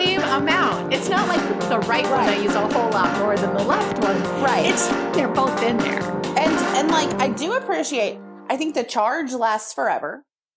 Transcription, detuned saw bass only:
X:1
M:4/4
L:1/16
Q:1/4=136
K:Gm
V:1 name="Detuned saw bass" clef=bass
G,,,4- G,,, z2 G,,, G,,, G,,, F,,, z3 D,,, z | z6 z G,,, G,,, z D,,, G,,, z G,,,2 z | G,,,4- G,,, z2 G,,, G,,, G,,, F,,, z3 D,,, z | z6 z G,,, G,,, z G,, z3 B,,, B,,, |
G,,,2 z12 z2 |]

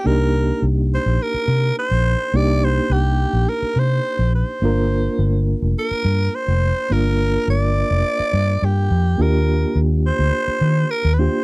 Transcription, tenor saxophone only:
X:1
M:4/4
L:1/16
Q:1/4=105
K:Gm
V:1 name="Tenor saxophone"
B4 z2 c2 B4 c4 | d2 c2 G4 B2 c4 c2- | c6 z2 B4 c4 | B4 d8 G4 |
B4 z2 c6 B3/2 =B/2 c2 |]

